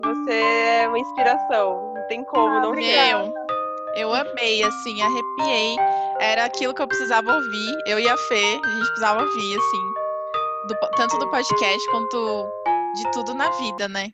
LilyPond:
\new Staff \with { instrumentName = "Celesta" } { \time 6/8 \key c \minor \tempo 4. = 52 << { d'''8 c'''8 b''8 g''4. | c'''4. ees'''4. | d'''8 c'''8 bes''8 g''4. | \key ees \major g'''8 f'''4 ees'''8. g'''16 f'''8 |
ees'''8 des'''4 ees'''8. des'''16 bes''8 | c'''8 c'''4 aes''8 bes''8 c'''8 | } \\ { d'8 d''8 f''8 d''8 b'8 d''8 | ees'8 c''8 ees''8 c''8 ees''8 c''8 | c'8 g'8 ees''8 g'8 c''8 g'8 | g'8 bes'8 ees''8 bes'8 bes''8 bes'8 |
g'8 bes'8 ees''8 bes'8 ees''8 bes'8 | aes'8 c''8 <c'' ees''>8 f'8 c''8 <c'' f''>8 | } >> }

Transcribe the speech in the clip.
Você é uma inspiração. Não tem como Ah, não obrigada. ser. Meu, eu amei, assim, arrepiei. Era aquilo que eu precisava ouvir. Eu e a Fê, a gente precisava ouvir, assim, do tanto do Sim. podcast quanto de tudo na vida, né?